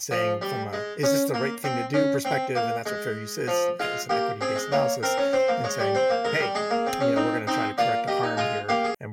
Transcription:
0.11 0.30 F3 medium
0.41 0.61 G3 medium
0.73 0.92 G#3 medium
1.03 1.22 C#4 medium
1.34 1.52 A#3 medium
1.64 1.82 C4 medium
1.94 2.13 C#4 medium
2.25 2.43 C4 medium
2.55 2.74 A#3 medium
2.86 3.46 G#3 medium
3.48 3.67 F3 medium
3.80 3.98 G#3 soft
3.80 3.98 F4 medium
4.09 4.29 A#3 medium
4.09 4.29 G4 medium
4.41 4.56 C4 medium
4.41 4.60 G#4 medium
4.56 4.71 G#3 medium
4.72 4.91 A#3 medium
4.72 4.91 C#5 medium
5.03 5.17 C4 medium
5.03 5.22 A#4 medium
5.18 5.32 C#4 medium
5.33 5.48 C4 medium
5.33 5.52 C5 medium
5.48 5.63 A#3 medium
5.64 5.78 G#3 medium
5.64 5.83 C#5 medium
5.79 5.94 G3 medium
5.95 6.09 C4 medium
5.95 6.13 C5 medium
6.10 6.24 A#3 medium
6.25 6.39 G#3 medium
6.25 6.43 A#4 medium
6.40 6.55 G3 medium
6.55 6.70 G#3 medium
6.55 7.14 G#4 medium
6.70 6.85 A#3 soft
6.86 7.01 C4 medium
7.00 7.15 C#4 medium
7.16 7.35 C4 medium
7.16 7.35 D#4 medium
7.47 7.66 C4 medium
7.47 7.66 D#4 medium
7.47 7.66 C5 medium
7.78 8.37 A#3 medium
7.78 7.97 F4 medium
7.78 7.96 D5 medium
8.08 8.22 G4 medium
8.08 8.26 D#5 medium
8.23 8.38 D#4 medium
8.37 8.57 G#3 medium
8.37 8.57 F4 medium
8.37 8.56 G#5 loud
8.69 8.88 A#3 medium
8.69 8.83 G4 medium
8.69 8.88 F5 medium
8.84 8.95 G#4 medium

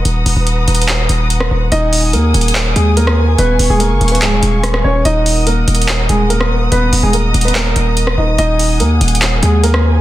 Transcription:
0.00 3.35 F#5 medium
0.05 0.25 D#1 loud
0.05 1.70 B4 medium
0.05 1.70 A#5 medium
0.05 1.70 D#6 medium
0.05 closed hi-hat medium
0.26 0.36 D#1 loud
0.26 open hi-hat medium
0.36 0.66 D#1 loud
0.47 closed hi-hat medium
0.68 1.08 D#1 loud
0.68 closed hi-hat medium
0.75 closed hi-hat medium
0.82 closed hi-hat medium
0.88 clap loud
0.88 closed hi-hat medium
1.09 1.49 D#1 loud
1.09 closed hi-hat medium
1.30 closed hi-hat medium
1.40 cross-stick medium
1.51 1.71 D#1 loud
1.72 2.15 D#1 loud
1.72 2.12 D#4 medium
1.72 5.02 G#4 medium
1.72 2.11 D#5 loud
1.72 5.02 G#5 medium
1.72 3.37 D#6 medium
1.72 closed hi-hat medium
1.93 open hi-hat medium
2.13 2.33 D#2 loud
2.13 2.73 A#3 medium
2.13 2.72 A#4 medium
2.13 closed hi-hat medium
2.34 2.74 D#1 loud
2.34 closed hi-hat medium
2.41 closed hi-hat medium
2.48 closed hi-hat medium
2.55 clap loud
2.55 closed hi-hat medium
2.76 3.36 D#2 loud
2.76 2.95 G#3 medium
2.76 2.95 G#4 medium
2.76 closed hi-hat medium
2.97 3.36 A#3 medium
2.97 3.36 A#4 medium
2.97 closed hi-hat medium
3.07 cross-stick medium
3.38 3.58 D#1 loud
3.38 3.68 B3 medium
3.38 3.68 B4 loud
3.38 5.04 F5 medium
3.38 5.03 C#6 medium
3.38 closed hi-hat medium
3.59 3.69 D#1 loud
3.59 open hi-hat medium
3.70 3.92 D#1 loud
3.70 3.80 G#3 medium
3.70 3.79 G#4 medium
3.80 4.10 A#3 medium
3.80 4.10 A#4 medium
3.80 closed hi-hat medium
3.91 4.00 F#1 loud
4.01 4.23 D#1 loud
4.01 closed hi-hat medium
4.08 4.21 B4 medium
4.08 closed hi-hat medium
4.12 4.21 B3 medium
4.12 closed hi-hat medium
4.22 4.34 C#1 medium
4.22 4.81 G#3 medium
4.22 4.81 G#4 medium
4.22 clap loud
4.22 closed hi-hat medium
4.32 4.42 D#1 loud
4.43 4.83 D#1 loud
4.43 closed hi-hat medium
4.63 cross-stick medium
4.63 closed hi-hat medium
4.74 cross-stick medium
4.84 5.04 D#1 loud
4.84 5.04 C#4 medium
4.84 5.03 C#5 medium
5.05 5.65 D#1 loud
5.05 5.45 D#4 medium
5.05 6.70 A#4 medium
5.05 6.70 D#5 medium
5.05 5.44 D#5 loud
5.05 8.35 F#5 medium
5.05 10.01 D#6 medium
5.05 closed hi-hat medium
5.26 open hi-hat medium
5.47 6.06 A#3 medium
5.47 6.06 A#4 medium
5.47 closed hi-hat medium
5.68 6.08 D#1 loud
5.68 closed hi-hat medium
5.75 closed hi-hat medium
5.82 closed hi-hat medium
5.88 clap loud
5.88 closed hi-hat medium
6.09 6.69 D#1 loud
6.09 6.29 G#3 medium
6.09 6.28 G#4 medium
6.09 closed hi-hat medium
6.30 6.70 A#3 medium
6.30 6.69 A#4 medium
6.30 closed hi-hat medium
6.41 cross-stick medium
6.72 6.92 D#1 loud
6.72 7.02 B3 medium
6.72 7.01 B4 loud
6.72 8.37 D#5 medium
6.72 8.37 A#5 medium
6.72 closed hi-hat medium
6.93 7.02 D#1 loud
6.93 open hi-hat medium
7.03 7.33 D#1 loud
7.03 7.13 G#3 medium
7.03 7.13 G#4 medium
7.13 7.43 A#3 medium
7.13 7.43 A#4 medium
7.13 closed hi-hat medium
7.34 7.74 D#1 loud
7.34 closed hi-hat medium
7.41 7.54 B4 medium
7.41 closed hi-hat medium
7.46 7.55 B3 medium
7.46 closed hi-hat medium
7.55 8.14 A#3 medium
7.55 8.14 A#4 medium
7.55 clap loud
7.55 closed hi-hat medium
7.76 8.16 D#1 loud
7.76 closed hi-hat medium
7.97 closed hi-hat medium
8.07 cross-stick medium
8.18 8.38 D#1 loud
8.18 8.37 D#4 medium
8.18 8.37 D#5 medium
8.38 8.82 D#1 loud
8.38 8.78 D#4 medium
8.38 10.01 G#4 medium
8.38 8.78 D#5 loud
8.38 10.01 F#5 medium
8.38 10.01 G#5 medium
8.38 closed hi-hat medium
8.59 open hi-hat medium
8.80 9.00 D#2 loud
8.80 9.39 A#3 medium
8.80 9.39 A#4 medium
8.80 closed hi-hat medium
9.01 9.41 D#1 loud
9.01 closed hi-hat medium
9.08 closed hi-hat medium
9.15 closed hi-hat medium
9.22 clap loud
9.22 closed hi-hat medium
9.43 10.01 D#2 loud
9.43 9.62 G#3 medium
9.43 9.62 G#4 medium
9.43 closed hi-hat medium
9.64 10.01 A#3 medium
9.64 10.01 A#4 medium
9.64 closed hi-hat medium
9.74 cross-stick medium

